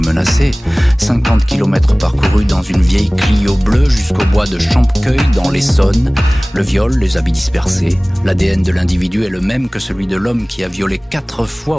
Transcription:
0.03 E2, open hi-hat
0.17 F#2
0.27 kick, clap, closed hi-hat
0.41 F#1, closed hi-hat
0.53 open hi-hat
0.66 E2
0.77 kick, closed hi-hat
0.90 closed hi-hat
1.02 G#2, open hi-hat
1.15 B1
1.26 kick, clap, closed hi-hat
1.40 closed hi-hat
1.51 C#3, open hi-hat
1.64 closed hi-hat
1.75 kick, closed hi-hat
1.89 G#2, closed hi-hat
2.00 B1, open hi-hat
2.13 C#2
2.24 kick, clap, closed hi-hat
2.38 closed hi-hat
2.49 C#2, open hi-hat
2.74 B1, kick, closed hi-hat
2.87 closed hi-hat
2.98 E2, open hi-hat
3.12 F#2
3.22 kick, clap, closed hi-hat
3.36 closed hi-hat
3.48 F#1, open hi-hat
3.61 closed hi-hat
3.72 kick, closed hi-hat
3.85 closed hi-hat
3.97 E2, open hi-hat
4.10 F#2
4.21 kick, clap, closed hi-hat
4.35 F#1, closed hi-hat
4.46 open hi-hat
4.59 E2
4.71 kick, closed hi-hat
4.84 closed hi-hat
4.95 G#2, open hi-hat
5.08 B1, closed hi-hat
5.19 kick, clap, closed hi-hat
5.33 open hi-hat
5.44 C#3, open hi-hat
5.58 closed hi-hat
5.69 kick, closed hi-hat
5.82 G#2, closed hi-hat
5.93 B1, open hi-hat
6.07 C#2
6.18 kick, clap, closed hi-hat
6.31 closed hi-hat
6.43 open hi-hat
6.56 G#2, closed hi-hat
6.67 B1, shaker
6.92 shaker
7.05 shaker
7.17 shaker
7.41 shaker
7.55 shaker
7.66 F#2, shaker
7.79 shaker
7.91 shaker
8.04 shaker
8.15 shaker
8.39 E2, shaker
8.53 shaker
8.64 shaker
8.89 shaker

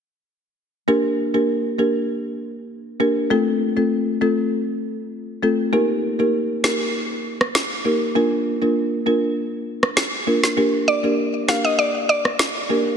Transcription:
0.88 A#3 D4 G4 A#4
1.34 A#3 D4 G4 A#4
1.79 A#3 D4 G4 A#4
3.00 A#3 D4 G4 A#4
3.30 A3 C4 F4 A4
3.77 A3 C4 F4 A4
4.21 A3 C4 F4 A4
5.43 A3 C4 F4 A4
5.73 A#3 D#4 G4 A#4
6.19 A#3 D#4 G4 A#4
6.64 A#3 D#4 G4 A#4, snare
7.41 cross-stick
7.55 snare
7.85 A#3 D#4 G4 A#4
8.15 A#3 D4 F4 A#4
8.62 A#3 D4 F4 A#4
9.06 A#3 D4 F4 A#4
9.83 cross-stick
9.97 snare
10.27 A#3 D4 F4 A#4
10.44 snare
10.57 A#3 D4 G4 A#4
10.88 D5
11.03 A#3 D4 G4 A#4
11.48 A#3 D4 G4 A#4 F5, snare
11.65 D#5
11.79 D5
12.09 D5
12.25 cross-stick
12.39 snare
12.69 A#3 D4 G4 A#4

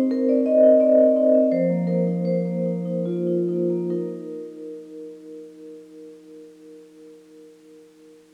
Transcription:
Already playing: C4 D#4 C5
0.11 A#4
0.29 C4 D5
0.46 C4 D#4 D#5
0.63 D#4
0.80 C4 D5
0.98 D#4
1.16 C4 D#4
1.34 C4
1.52 F3 C5
1.70 A#3
1.87 A#3 D#4 A#4
2.07 D#4
2.25 C5
2.45 A#3
2.66 A#3 D#4
2.85 D#4
3.05 A#3 F4
3.27 D#4
3.48 A#3 D#4
3.70 A#3
3.90 D#4 A#4

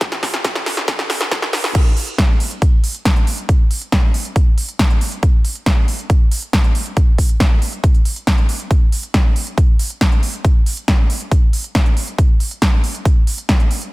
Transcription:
0.01 kick, snare, closed hi-hat
0.12 snare
0.23 kick, snare, open hi-hat
0.34 snare, closed hi-hat
0.45 kick, snare, closed hi-hat
0.55 snare, closed hi-hat
0.66 snare, open hi-hat
0.77 snare, closed hi-hat
0.88 kick, snare, closed hi-hat
0.99 snare, closed hi-hat
1.10 snare, open hi-hat
1.21 snare, closed hi-hat
1.31 kick, snare, closed hi-hat
1.42 snare, closed hi-hat
1.53 snare, open hi-hat
1.64 snare, open hi-hat
1.75 kick, closed hi-hat, crash
1.97 open hi-hat
2.08 closed hi-hat
2.18 kick, snare, closed hi-hat
2.40 open hi-hat
2.51 closed hi-hat
2.62 kick, closed hi-hat
2.84 open hi-hat
2.95 closed hi-hat
3.05 kick, snare, closed hi-hat
3.16 closed hi-hat
3.27 open hi-hat
3.38 closed hi-hat
3.49 kick, closed hi-hat
3.71 open hi-hat
3.82 closed hi-hat
3.92 kick, snare, closed hi-hat
4.14 open hi-hat
4.25 closed hi-hat
4.36 kick, closed hi-hat
4.58 open hi-hat
4.69 closed hi-hat
4.79 kick, snare, closed hi-hat
4.90 closed hi-hat
5.01 open hi-hat
5.12 closed hi-hat
5.23 kick, closed hi-hat
5.45 open hi-hat
5.55 closed hi-hat
5.66 kick, snare, closed hi-hat
5.88 open hi-hat
5.99 closed hi-hat
6.10 kick, closed hi-hat
6.32 open hi-hat
6.42 closed hi-hat
6.53 kick, snare, closed hi-hat
6.64 closed hi-hat
6.75 open hi-hat
6.86 closed hi-hat
6.97 kick, closed hi-hat
7.18 kick, open hi-hat
7.29 closed hi-hat
7.40 kick, snare, closed hi-hat
7.62 open hi-hat
7.73 closed hi-hat
7.84 kick, closed hi-hat
7.95 closed hi-hat
8.05 open hi-hat
8.16 closed hi-hat
8.27 kick, snare, closed hi-hat
8.38 closed hi-hat
8.49 open hi-hat
8.60 closed hi-hat
8.71 kick, closed hi-hat
8.92 open hi-hat
9.03 closed hi-hat
9.14 kick, snare, closed hi-hat
9.36 open hi-hat
9.47 closed hi-hat
9.58 kick, closed hi-hat
9.79 open hi-hat
9.90 closed hi-hat
10.01 kick, snare, closed hi-hat
10.12 closed hi-hat
10.23 open hi-hat
10.34 closed hi-hat
10.45 kick, closed hi-hat
10.66 open hi-hat
10.77 closed hi-hat
10.88 kick, snare, closed hi-hat
11.10 open hi-hat
11.21 closed hi-hat
11.32 kick, closed hi-hat
11.53 open hi-hat
11.64 closed hi-hat
11.75 kick, snare, closed hi-hat
11.86 closed hi-hat
11.97 open hi-hat
12.08 closed hi-hat
12.18 kick, closed hi-hat
12.40 open hi-hat
12.51 closed hi-hat
12.62 kick, snare, closed hi-hat
12.84 open hi-hat
12.95 closed hi-hat
13.05 kick, closed hi-hat
13.27 open hi-hat
13.38 closed hi-hat
13.49 kick, snare, closed hi-hat
13.60 closed hi-hat
13.71 open hi-hat
13.82 closed hi-hat

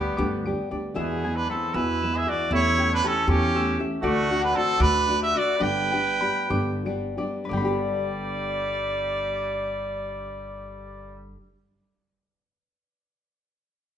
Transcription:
Already playing: G3 B3 D4 G4 D5 G5 B5
0.17 D2 G2 D3 G3 B3 D4 G4 D6
0.45 G3 B3 D4 G4 D7
0.71 D2 G3 B3 D4 G4 D5
0.94 E2 B2 E3 G#3 B3 G#4 E5
1.25 E3 G#3 B3 G#4 G#5
1.36 D4 B4
1.49 E3 G#3 B3 C4 G#4 A4 B5
1.74 E2 B2 E3 G#3 B3 E4 G#4 B4 E6
2.02 E3 G#3 B3 G#4 E7
2.14 G#4 E5
2.27 E3 G#3 B3 F#4 G#4 D5 E5
2.51 E2 E3 A3 C#4 E4 G4 E5
2.55 C#5
2.78 A3 C#4 G4 G5
2.92 D4 B4
3.02 E3 A3 C#4 G4 A5
3.07 A4
3.28 E2 E3 A3 C#4 G4 C#6
3.55 E3 A3 C#4 G4 E6
3.79 A3 C#4 G4 E5
4.02 D2 D3 A3 D4 F#4 D5
4.30 A3 D4 F#4 F#5
4.41 D4 B4
4.54 D3 A3 C4 D4 F#4 A4 A5
4.79 D2 D3 A3 D4 F#4 B4 D6
5.08 D3 A3 D4 F#4 D7
5.19 G4
5.23 E5
5.32 D4 F#4 D5
5.37 A3 D5
5.57 G1 G2 D3 G3 B3 D4 G4 B4 D5
5.63 G5
5.92 G3 B3 D4 G4 G5
6.20 G3 B3 D4 G4 B5
6.50 G1 G2 D3 G3 B3 D4 G4 D6
6.85 G3 B3 D4 G4 D7
7.17 G3 B3 D4 G4 D5
7.44 G2 B4
7.49 G1 D3 G3 D5 G5
7.53 G3 B3
7.57 D4 B5
7.65 G4

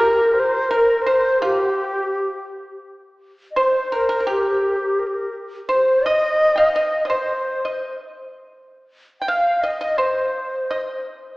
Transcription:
Already playing: A#4
0.01 A#4
0.34 C5
0.40 C5
0.69 A#4
0.75 A#4
1.02 C5
1.06 C5
1.39 F4 G4
1.44 G4
1.61 F#4
1.73 G4
3.51 D#5
3.56 C5
3.61 C5
3.92 A#4
4.09 A#4
4.14 A#4
4.20 A#4
4.27 G4
4.37 A#4
4.43 G4
4.51 A#4
4.62 G4
4.69 A#4
4.77 G4
4.99 A#4
5.07 G4
5.14 A#4
5.69 C5
6.03 D#5
6.56 F5 G5
6.73 D#5
7.04 C5 D#5
7.10 C5
7.65 D#5
9.20 G5
9.28 F5
9.61 D#5
9.81 D#5
9.98 C5
10.71 D#5

